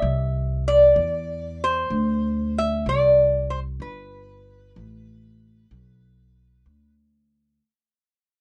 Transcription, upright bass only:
0.02 C2
0.96 E2
1.90 D2
2.86 C2
3.80 G1
4.76 A1
5.71 B1
6.66 D2

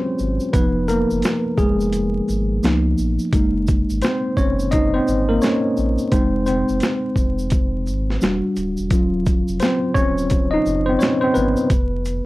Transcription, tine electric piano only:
Already playing: G#3 C4 C#4 G4 G#4 C5 C#5
0.53 F3 B3 D#4 B4
0.88 A#3 A#4
1.58 G#3 G#4
2.63 F3 A#3 B3 D#4
3.33 G#3 A#3 D#4
4.02 C4 C5
4.37 C#4 C#5
4.71 D#4 D#5
4.94 C4 C5
5.29 A#3 A#4
5.42 C#4 C#5
6.12 G#3 C4 D#4 C5
6.46 C4 C5
8.22 G3 D4 F#4
8.91 F#3 C#4 F4
9.60 C4 C5
9.94 C#4 C#5
10.51 D#4 D#5
10.86 C4 C5
10.99 C#4 C#5
11.21 C4 C5
11.34 B3 B4

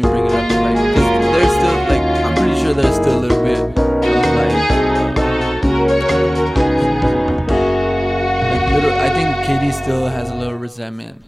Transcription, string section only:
0.30 G#3 A#3 F4
0.75 G#4
0.96 C#4 F4 A#4
1.20 C#4 F4 G#4
1.68 F#4
1.89 A#3 C#4 F4
4.03 A#3 D#4 F#4
4.50 D#4 G#4
5.16 D#4 F#4 A4
5.64 C#4 F#4 A#4
5.88 F#4 A#4 C#5
6.36 A#4
6.56 B3 D#4 G#4
7.49 F#4

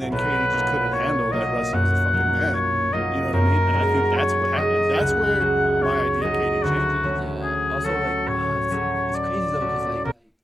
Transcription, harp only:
Already playing: D2 A2 F#3 A3 E4 F#4
0.12 B1
0.52 F#3 A#3 D#4 F4
1.32 F#3 A#3 D#4 F4
1.73 F#2
2.13 F#3 A#3 D#4 F4
2.93 F#3 A#3 D#4 F4
3.33 F#2
3.73 F#3 G#3 D#4 F#4
4.58 F#3 G#3 D#4 F#4
4.99 C#2
5.40 F#3 G#3 D#4 F#4
6.23 F#3 G#3 D#4 F#4
6.64 D2
7.04 F#3 A3 C#4 F#4
7.84 F#3 A3 C#4 F#4
8.27 A2
8.71 F#3 A3 C#4 F#4
9.60 F#3 A3 C#4 F#4
10.05 B1

